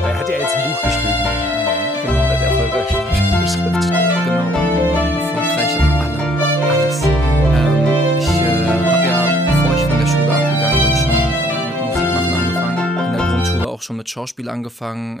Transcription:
Already playing: F2
0.02 F4 A4 C5 D5 F5
0.10 C5
0.39 F4 A4 E5
0.44 C5 F5
0.59 F5
0.83 A#1 D4 A#4 C5 F5
1.25 D4 A#4 C5 F5
1.43 E5
1.66 D4 A#4 C5
1.95 D5
2.06 C2 E4 G4 C5 E5
2.49 E4 G4 C5 E5
2.72 G4 C5 E5
2.87 A2 E5
2.92 E4 G4 C5 E5
3.06 F5
3.12 G2
3.31 F2 F3 F4 A4 C5 F5
3.53 C4
3.73 F4 A4 C5 F5
3.91 C5 E5 F5
3.95 A4
4.11 F4 D5
4.15 A4 C5 F5
4.28 C5
4.35 C4
4.41 A#4
4.53 D2 E3 D4 A4 D5 E5
4.76 D4 C5
4.93 D4 A4 D5 E5
5.18 E5
5.36 D4 A4 D5 E5
5.58 D4 F5
5.78 D2 D3 F4 A#4 D5 F5
5.99 A#3
6.19 F4 A#4 D5 F5
6.38 A#4 D5 F5
6.59 F4 A#4 C5 F5
6.63 D5
6.82 A#3
7.01 C2 D3 E4 G4 A#4 C5 D5
7.21 C4 A4
7.40 E4 C5
7.45 E4 G4 C5 D5
7.64 G4 C5 D5
7.82 E4 G4 C5
7.86 C5 D5
8.07 C4
8.25 F2 F3 F4 A4 C5 F5
8.46 C4
8.66 F4 A4 C5 E5 F5
8.73 F5
8.79 E5
8.86 A4 C5 F5
9.03 F4 A4 G5
9.07 A4 C5 F5
9.25 C4 A4 C5 E5 F5
9.47 A#1 D3 D4 A#4 D5 F5
9.67 A#3 C5
9.88 D4 F4 A#4 D5 F5
9.94 A4
10.02 A#4
10.09 D5
10.28 D4 F4 A#4 D5 F5
10.43 A5
10.48 A#3 G5
10.70 C2 E3 E4 G4 C5 E5
10.92 C4
11.10 E4 G4 C5 F5
11.14 E5
11.28 E5
11.33 E5
11.51 E4 G4 C5 D5 E5
11.71 C4 C5
11.93 F2 F3 F4 A4 C5 F5
12.16 C4
12.35 F4 A4 C5 F5
12.55 A4 C5 F5
12.76 F4 A4 C5 F5
12.97 C4 A4 C5 F5
13.17 F2 F4 A4 C5 F5
13.39 G5
13.59 F4 A4 C5 F5

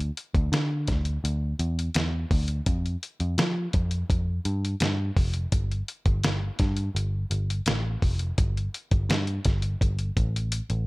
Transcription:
0.00 closed hi-hat
0.17 closed hi-hat
0.34 D2, kick, closed hi-hat
0.52 D3, snare, closed hi-hat
0.88 D2, kick, snare, closed hi-hat
1.05 closed hi-hat
1.24 D2, closed hi-hat
1.59 E2, closed hi-hat
1.79 closed hi-hat
1.95 E2, snare, closed hi-hat
2.31 D2, kick, open hi-hat
2.48 closed hi-hat
2.66 F2, kick, closed hi-hat
2.86 closed hi-hat
3.03 closed hi-hat
3.20 F2, closed hi-hat
3.38 F3, snare, closed hi-hat
3.73 F2, kick, closed hi-hat
3.91 closed hi-hat
4.10 F2, kick, closed hi-hat
4.45 G2, closed hi-hat
4.65 closed hi-hat
4.80 G2, snare, closed hi-hat
5.17 F1, kick, open hi-hat
5.34 closed hi-hat
5.52 G1, kick, closed hi-hat
5.72 closed hi-hat
5.88 closed hi-hat
6.06 G1, kick, closed hi-hat
6.24 snare, closed hi-hat
6.59 G2, kick, snare, closed hi-hat
6.77 closed hi-hat
6.95 G1, closed hi-hat
7.31 G1, closed hi-hat
7.50 closed hi-hat
7.66 A1, snare, closed hi-hat
8.02 F1, kick, open hi-hat
8.19 closed hi-hat
8.38 G1, kick, closed hi-hat
8.57 closed hi-hat
8.74 closed hi-hat
8.91 G1, kick, closed hi-hat
9.09 G2, snare, closed hi-hat
9.27 closed hi-hat
9.45 G1, kick, snare, closed hi-hat
9.62 closed hi-hat
9.81 G1, kick, closed hi-hat
9.99 closed hi-hat
10.17 A1, kick, closed hi-hat
10.36 closed hi-hat
10.52 closed hi-hat
10.70 A1, closed hi-hat

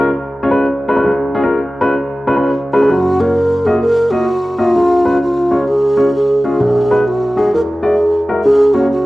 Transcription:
Already playing: C#2 C#3
0.43 G#3 C#4 F4 C#5
0.50 G#3 C#4 F4 B4
0.88 G#3 C#4 F4 B4
0.96 G#3 C#4 F4 B4
1.04 C#2 C#3
1.34 G#3 C#4 F4 G#4
1.43 G#3 C#4 F4 A#4
1.81 G#3 C#4 F4 B4
2.27 G#3 C#4 F4 B4
2.36 G#3 C#4 F4 B4
2.73 G#3 C#4 F4 G#4 B4
2.82 G#3 C#4 F4 B4
2.89 F#1 F#2 F#4
3.20 A#3 F4 F#4 A#4 C#5
3.65 A#3 F4 F#4 G#4 D#5
3.81 A#4
4.11 A#3 F4 F#4 D#5
4.58 A#3 F4 F#4 D#5
4.75 C#2 C#3
5.05 G#3 C#4 F4 B4
5.22 F4
5.51 G#3 C#4 F4 C#5
5.68 G#4
5.97 G#3 C#4 F4 C#5
6.15 G#4
6.44 G#3 C#4 F4 G#4
6.60 B1 B2 G#4
6.90 G#3 D#4 F#4 B4
7.08 F#4
7.37 G#3 D#4 F#4 G#4
7.53 E2 E3 A#4
7.82 G#3 E4 F#4 G#4 D5
8.29 G#3 E4 F#4 A#4
8.44 C#2 C#3 G#4
8.73 A#3 C#4 F#4 C#5
8.91 F#4

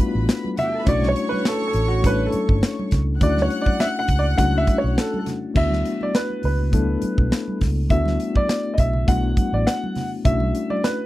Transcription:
Already playing: A3 B3 D4 E4 F4 F#4 A4 B4 B5
0.15 A1
0.28 snare, closed hi-hat, muted conga
0.45 muted conga, high conga
0.57 F#4 E5 F#5, closed hi-hat, low conga
0.66 G4 G5
0.73 A4 A5
0.79 B4 B5
0.86 B1 A3 C#4 D4 E4 F#4 C#5 D5 C#6, kick, closed hi-hat, low conga
1.02 snare, muted conga, high conga
1.09 C#5
1.16 closed hi-hat
1.29 B4, high conga
1.45 A4, snare, closed hi-hat, muted conga
1.62 muted conga
1.67 A4
1.73 A1, closed hi-hat
1.88 F#4
2.02 A3 C#4 D4 E4 A4, kick, closed hi-hat, muted conga, high conga
2.07 B4
2.26 A4
2.32 muted fingered electric bass stroke, closed hi-hat, high conga
2.49 G1, kick
2.62 snare, closed hi-hat, muted conga
2.79 muted conga, high conga
2.91 C#2, kick, snare, closed hi-hat, low conga
3.20 D2 A3 C#4 D4 E4 F#4 D5 F#5 F#6, kick, closed hi-hat, muted conga, low conga
3.36 snare, muted conga, high conga
3.42 C#5
3.50 closed hi-hat
3.62 D5
3.66 kick, high conga
3.80 E5, snare, closed hi-hat, muted conga
3.99 F#5
4.08 C#2, kick, closed hi-hat
4.19 D5
4.37 C#2 A3 C#4 D4 E4 F#4 F#5, kick, closed hi-hat, muted conga, high conga
4.55 E5, muted conga
4.67 kick, closed hi-hat, high conga
4.78 C#5
4.84 B1
4.98 A4, snare, closed hi-hat
5.14 high conga
5.19 A4
5.26 snare, closed hi-hat, low conga
5.54 D2 A3 B3 D4 E4 F#4 E5, kick, crash, low conga
5.71 snare, muted conga, high conga
5.85 closed hi-hat
6.01 D5, high conga
6.14 B4, snare, closed hi-hat, muted conga
6.30 muted conga
6.43 C#2 B4, open hi-hat
6.59 low conga
6.72 A3 B3 D4 E4 A4, kick, closed hi-hat, muted conga, high conga
7.02 muted fingered electric bass stroke, closed hi-hat, high conga
7.17 B1, kick, high conga
7.31 snare, closed hi-hat, muted conga
7.48 high conga
7.61 C#2, kick, snare, open hi-hat, low conga
7.89 D2 A3 B3 D4 E4 F#4 E5, kick, closed hi-hat, muted conga, low conga
8.05 snare, muted conga, high conga
8.20 closed hi-hat
8.35 D5, kick, high conga
8.49 snare, closed hi-hat
8.74 D#5, closed hi-hat
8.78 B1 E5, kick
8.93 low conga
9.07 B1 A3 B3 D4 E4 F#4 F#5, kick, closed hi-hat, muted conga, high conga
9.24 muted conga
9.37 kick, closed hi-hat, high conga
9.53 A1 D5, high conga
9.67 F#5, snare, closed hi-hat, muted conga
9.84 high conga
9.95 snare, open hi-hat, low conga
10.25 B1 A3 C#4 D4 E4 F#4 E5, kick, closed hi-hat, muted conga, low conga
10.40 muted conga, high conga
10.55 closed hi-hat
10.70 D5, high conga
10.83 B4, snare, closed hi-hat, muted conga

